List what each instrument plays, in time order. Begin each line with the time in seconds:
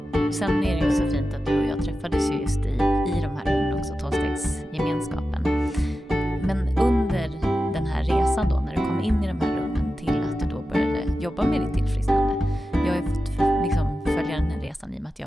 0.13 upright bass A1, nylon-string guitar D4 F#4 A4
0.47 upright bass A1, nylon-string guitar D4 F#4 A4
0.64 upright bass C2, nylon-string guitar E5
0.80 upright bass B1, nylon-string guitar D4 F#4 C5 D5
0.90 nylon-string guitar C5
0.98 upright bass A1
1.14 upright bass G1
1.46 nylon-string guitar D4 G4 B4
1.79 upright bass G1
2.12 upright bass D2, nylon-string guitar D4 G4 A4
2.46 upright bass G1
2.79 nylon-string guitar D4 G4 B4
3.12 upright bass G1
3.45 upright bass C2, nylon-string guitar D4 G4 D5
3.78 upright bass D2
4.12 nylon-string guitar D4 F#4 A4
4.44 upright bass D2
4.78 upright bass A1, nylon-string guitar D4 F#4 B4
5.11 upright bass D2
5.45 nylon-string guitar D4 F#4 A4
5.77 upright bass D2
6.09 upright bass A1, nylon-string guitar D4 F#4 A4
6.44 upright bass C2
6.76 nylon-string guitar C4 E4 G4
7.10 upright bass C2
7.42 upright bass G2, nylon-string guitar C4 E4 G4
7.76 upright bass C2
8.09 nylon-string guitar C4 E4 G4
8.43 upright bass C2
8.75 upright bass G2, nylon-string guitar C4 E4 F#4
9.09 upright bass D2
9.41 nylon-string guitar A3 D4 F#4
9.75 upright bass D2
10.07 upright bass A1, nylon-string guitar A3 D4 F#4
10.41 upright bass D2
10.74 nylon-string guitar A3 D4 A4
11.07 upright bass D2
11.41 upright bass A1, nylon-string guitar A3 D4 F#4
11.74 upright bass G1
12.08 nylon-string guitar B3 D4 G4
12.41 upright bass G1
12.73 upright bass D2, nylon-string guitar B3 D4 E4
13.06 upright bass G1
13.38 nylon-string guitar B3 D4 G4
13.72 upright bass G1
14.05 upright bass D2, nylon-string guitar B3 D4 A4
14.38 upright bass D2